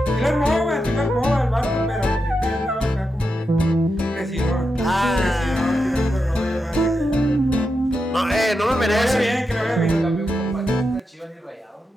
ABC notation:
X:1
M:4/4
L:1/8
Q:"Swing" 1/4=152
K:Am
V:1 name="Soft synth lead"
B c A ^G =G B z2 | e g a ^f g e z2 | z E,2 G,3 B,2 | A, B,2 C C3 z |
z2 E D2 C3 | B,3 ^G,4 z | z E,2 G,3 B,2 |]
V:2 name="Steel-string acoustic guitar"
[E,A,DEA] z [E,A,DEA] z [E,A,DEA] z [E,A,DEA] z | [E,G,CEA] z [E,G,CEA] z [E,G,CEA] z [E,G,CEA] z | [E,G,CEA] z [E,G,CEA] z [E,G,CEA] z [E,G,CEA] z | [F,A,CFA] z [F,A,CFA] z [F,A,CFA] z [F,A,CFA] z |
[D,A,CFA] z [D,A,CFA] z [D,A,CFA] z [D,A,CFA] z | [E,B,D^G] z [E,B,DG] z [E,B,DG] z [E,B,DG] z | [E,G,CEA] z [E,G,CEA] z [E,G,CEA] z [E,G,CEA] z |]
V:3 name="Upright bass" clef=bass
B,,,2 D,,2 A,,,2 B,,,2 | A,,,2 G,,,2 D,,2 C,,2 | A,,2 F,,2 E,,2 C,,2 | F,,,2 G,,,2 A,,,2 C,,2 |
D,,2 A,,,2 C,,2 D,,2 | E,,2 F,,2 E,,2 ^G,,2 | A,,2 F,, z E,, z C,, z |]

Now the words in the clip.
Sí la armó, güey, sí la armó el vato, pero pues ahorita ya andaba acá como que crecidón. Ah. Crecidón, tirando rollo, así que, ay, no, güey. No, eh, no me Que merece. bien, que Fue campeón con Pachuca, Chivas y Rayados.